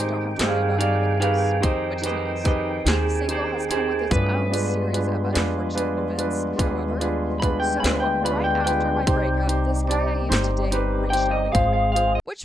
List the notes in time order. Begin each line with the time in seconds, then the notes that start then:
Already playing: G#2 D#3 C4 D#4 G4 G#4 G5
0.00 C5
0.37 G2 D#4 G4 G#4 C5 F5, snare, closed hi-hat
0.78 D#4 G4 G#4 D5 F5, closed hi-hat
1.20 D#4 G4 G#4 B4 F5, closed hi-hat
1.60 F2 D#4 G4 G#4 C5 D#5, kick, closed hi-hat
2.01 D#4 G4 G#4 B4, closed hi-hat
2.06 C5 D#5
2.44 D#4 G4 G#4 B4 C5 D#5, kick, closed hi-hat
2.85 D#2 D#4 G4 G#4 C5, snare, closed hi-hat
3.28 D#4 G4 G#4 C5, closed hi-hat
3.32 G#4
3.69 D#4 G4 G#4 C5, closed hi-hat
4.10 G2 F#3 A3 C4 D4 F4 G#4 B4, kick, closed hi-hat
4.50 G3 G#3 B3 D4 F4 G#4 B4, closed hi-hat
4.93 D4 F4 G#4 B4, closed hi-hat
5.33 F2 D4 F4 G#4 B4, closed hi-hat
5.37 snare
5.74 D4 F4 G#4 B4, closed hi-hat
6.17 D4 F4 G#4 B4, closed hi-hat
6.56 D#2 D4 F4 G#4 B4, kick, closed hi-hat
6.99 D4 F4 G#4 B4, closed hi-hat
7.40 D4 F4 G#4 B4 B5, kick, closed hi-hat
7.60 G5
7.80 D2 D4 F4 G#4 B4 B5
7.84 snare, closed hi-hat
8.00 G5
8.22 D4 F4 G#4 B4 B5, closed hi-hat
8.44 G5
8.64 D4 F4 G#4 B4 G5, closed hi-hat
9.06 C2 G3 C4 D#4 G4 C5, kick, closed hi-hat
9.46 C4 D#4 G4 C5, closed hi-hat
9.87 C4 D#4 G4 D5, closed hi-hat
10.29 G1 C4 D#4 G4 C5, closed hi-hat
10.33 snare
10.71 C4 D#4 G4 B4, closed hi-hat
11.10 C4 D#4 G4 C5 G5, closed hi-hat
11.31 D#5
11.52 G#1 G#3 C4 F4 G#4 C5 F5, kick, closed hi-hat
11.73 F5
11.92 C4 F4 G#4 C5 F5
11.96 closed hi-hat
12.15 D#5